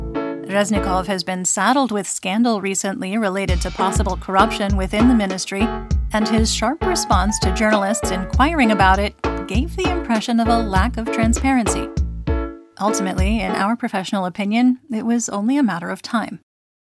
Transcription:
0.00 1.04 C#3 medium
0.00 1.04 E3 medium
0.00 1.04 A3 medium
0.00 1.04 E4 medium
0.00 1.04 A4 medium
0.15 0.29 C#4 medium
0.15 0.29 E4 medium
0.15 0.29 A4 medium
0.75 0.99 A1 medium
0.75 0.89 C#4 medium
0.75 0.89 E4 medium
0.75 0.89 A4 loud
3.48 3.71 F#1 loud
3.48 kick loud
3.48 closed hi-hat medium
3.48 crash medium
3.78 3.92 A3 medium
3.78 3.92 F#4 medium
3.78 3.93 G#4 medium
3.96 4.18 A1 medium
3.96 kick medium
4.09 closed hi-hat medium
4.39 4.52 F#1 medium
4.39 4.53 A3 medium
4.39 4.53 F#4 medium
4.39 4.53 G#4 medium
4.39 snare loud
4.39 clap medium
4.70 4.92 F#1 loud
4.70 kick loud
4.70 closed hi-hat medium
5.00 5.13 A3 medium
5.00 5.14 F#4 medium
5.00 5.14 G#4 medium
5.00 kick loud
5.00 snare loud
5.00 clap loud
5.30 snare medium
5.30 closed hi-hat medium
5.60 5.83 F#1 medium
5.60 5.74 A3 medium
5.60 5.74 F#4 medium
5.60 5.74 G#4 medium
5.91 6.14 F#1 loud
5.91 kick loud
5.91 closed hi-hat medium
6.21 6.35 A3 medium
6.21 6.35 F#4 medium
6.21 6.35 G#4 medium
6.38 6.61 A1 medium
6.38 kick loud
6.52 closed hi-hat medium
6.81 6.94 F#1 medium
6.81 6.95 A3 medium
6.81 6.95 F#4 medium
6.81 6.96 G#4 medium
6.81 6.98 A5 medium
6.99 7.11 G#5 medium
7.12 7.35 F#1 loud
7.12 7.28 F#5 medium
7.12 kick loud
7.12 closed hi-hat medium
7.29 7.42 A5 medium
7.42 7.56 A3 medium
7.42 7.56 F#4 medium
7.42 7.56 G#4 medium
7.42 7.71 F#5 medium
7.42 kick loud
7.72 7.89 E5 medium
7.72 snare loud
7.72 clap medium
7.72 closed hi-hat medium
7.90 8.02 D5 medium
8.03 8.26 F#1 medium
8.03 8.16 A3 medium
8.03 8.17 F#4 medium
8.03 8.17 G#4 medium
8.03 8.31 C#5 medium
8.33 8.56 A1 loud
8.33 kick loud
8.33 closed hi-hat medium
8.63 8.77 C#4 medium
8.63 8.77 E4 medium
8.63 8.77 A4 loud
8.80 9.03 C#2 medium
8.80 kick loud
8.94 closed hi-hat medium
9.24 9.37 A1 medium
9.24 9.38 C#4 medium
9.24 9.38 E4 medium
9.24 9.38 A4 medium
9.24 snare loud
9.24 clap medium
9.55 9.77 A1 loud
9.55 kick loud
9.55 closed hi-hat medium
9.85 9.98 C#4 medium
9.85 9.99 E4 medium
9.85 9.99 A4 medium
9.85 kick loud
9.85 snare loud
9.85 clap medium
10.15 snare medium
10.15 closed hi-hat medium
10.45 10.68 A1 loud
10.45 10.59 C#4 medium
10.45 10.59 E4 medium
10.45 10.59 A4 medium
10.76 10.99 A1 loud
10.76 kick loud
10.76 closed hi-hat medium
11.06 11.20 C#4 medium
11.06 11.20 E4 medium
11.06 11.20 A4 medium
11.23 11.46 C#2 medium
11.23 kick loud
11.36 snare medium
11.36 closed hi-hat medium
11.66 11.80 A1 medium
11.66 11.80 C#4 medium
11.66 11.80 E4 medium
11.66 11.81 A4 medium
11.66 snare loud
11.66 clap medium
11.97 12.20 A1 loud
11.97 kick loud
11.97 closed hi-hat medium
12.27 12.41 C#4 medium
12.27 12.41 E4 medium
12.27 12.41 A4 medium
12.27 kick loud
12.88 13.01 C#4 medium
12.88 13.02 E4 medium
12.88 13.02 A4 medium
13.18 13.41 F#1 loud
13.18 kick loud
13.18 closed hi-hat medium
13.48 13.62 A3 medium
13.48 13.62 F#4 medium
13.48 13.62 G#4 medium

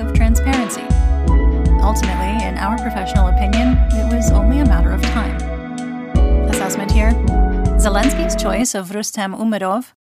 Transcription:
0.00 0.12 C#2 loud
0.00 1.22 E3 medium
0.00 1.23 G#3 medium
0.00 1.24 B3 medium
0.00 1.25 C#4 medium
0.00 1.24 G#4 medium
0.00 1.26 G#4 medium
0.00 1.25 B4 medium
0.00 7.24 E5 medium
0.15 0.51 C#2 loud
0.15 kick loud
0.15 closed hi-hat medium
0.36 0.52 B4 medium
0.53 0.72 E4 medium
0.53 0.72 C#5 medium
0.53 snare loud
0.53 closed hi-hat medium
0.73 1.25 B3 medium
0.73 1.25 G#4 medium
0.90 1.26 C#2 loud
0.90 kick medium
0.90 open hi-hat medium
1.24 4.22 E3 medium
1.24 4.23 B3 medium
1.24 kick loud
1.24 closed hi-hat medium
1.28 1.64 B1 loud
1.28 7.24 A3 medium
1.28 7.24 B3 medium
1.28 4.24 C#4 medium
1.28 4.25 D4 medium
1.28 7.24 B4 medium
1.28 7.24 F#5 medium
1.28 1.43 B5 loud
1.33 1.37 G#4 medium
1.39 4.30 A4 medium
1.65 3.11 B1 medium
1.65 2.80 A5 loud
1.65 kick medium
1.65 closed hi-hat medium
2.03 snare loud
2.03 closed hi-hat medium
2.39 closed hi-hat medium
2.78 3.55 F#5 loud
2.78 closed hi-hat medium
3.15 3.71 B1 loud
3.15 kick loud
3.15 closed hi-hat medium
3.53 3.91 E5 medium
3.53 snare loud
3.53 closed hi-hat medium
3.73 4.26 B1 loud
3.73 kick medium
3.90 5.37 E5 loud
3.90 closed hi-hat medium
3.90 open hi-hat medium
4.11 closed hi-hat medium
4.24 4.64 B1 loud
4.24 6.10 E3 medium
4.24 6.11 B3 medium
4.24 kick loud
4.24 closed hi-hat medium
4.29 6.12 C#4 medium
4.29 6.13 D4 medium
4.33 6.14 B4 medium
4.65 5.57 B1 loud
4.65 kick loud
4.65 closed hi-hat medium
5.03 snare loud
5.03 closed hi-hat medium
5.40 closed hi-hat medium
5.78 closed hi-hat medium
6.14 6.51 B1 loud
6.14 7.27 E3 medium
6.14 7.28 B3 medium
6.14 7.29 D4 medium
6.14 6.51 F#4 medium
6.14 7.28 C#5 medium
6.14 6.51 D5 medium
6.14 kick loud
6.14 closed hi-hat medium
6.18 7.29 G#4 medium
6.53 6.72 D4 medium
6.53 6.72 B4 medium
6.53 snare loud
6.53 closed hi-hat medium
6.73 7.25 C#4 medium
6.73 7.25 A4 medium
6.90 7.26 B1 loud
6.90 kick medium
6.90 closed hi-hat medium
6.90 open hi-hat medium
7.11 closed hi-hat medium
7.24 8.63 F#3 medium
7.24 8.63 A3 medium
7.24 8.63 E4 medium
7.24 8.63 G#4 medium
7.24 kick loud
7.24 closed hi-hat medium
7.28 7.64 F#1 loud
7.28 8.63 C#4 medium
7.28 8.63 E4 medium
7.28 7.67 F#5 loud
7.33 8.63 G#4 medium
7.65 8.57 F#1 loud
7.65 8.63 E5 loud
7.65 kick loud
7.65 closed hi-hat medium
8.03 snare loud
8.03 closed hi-hat medium
8.39 closed hi-hat medium

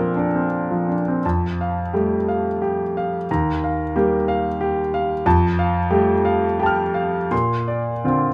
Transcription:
0.00 1.19 A#2 soft
0.00 0.71 F3 soft
0.00 1.26 A#3 soft
0.00 0.35 C4 soft
0.00 0.17 D4 soft
0.00 1.26 A4 medium
0.00 0.88 A#4 soft
0.17 0.45 D4 soft
0.35 0.92 C4 soft
0.71 1.00 F3 soft
0.89 1.17 D4 soft
1.08 1.25 C4 soft
1.25 1.92 F2 soft
1.25 1.80 A5 soft
1.61 2.15 F5 soft
1.93 3.25 G3 soft
1.93 3.25 A3 soft
1.93 2.48 G4 soft
2.28 2.82 F5 soft
2.62 3.15 G4 soft
2.97 3.30 F5 soft
3.31 3.94 D#2 soft
3.31 3.83 A#5 soft
3.64 4.15 F5 soft
3.96 5.21 G3 soft
3.96 5.22 A#3 soft
3.96 4.48 G4 soft
4.28 4.80 F5 soft
4.61 5.12 G4 soft
4.94 5.26 F5 soft
5.26 5.90 F2 medium
5.26 5.78 A5 medium
5.59 6.12 F5 soft
5.91 7.28 G3 soft
5.91 7.28 A3 soft
5.91 6.46 G4 soft
6.25 6.81 F5 soft
6.59 7.17 G4 soft
6.59 7.28 G5 soft
6.59 7.29 A5 soft
6.66 7.31 F6 soft
6.94 7.31 F5 soft
7.31 8.03 A#2 soft
7.31 7.91 C6 soft
7.68 8.27 D5 soft
8.04 8.33 D3 soft
8.04 8.33 C4 soft
8.04 8.33 F4 soft

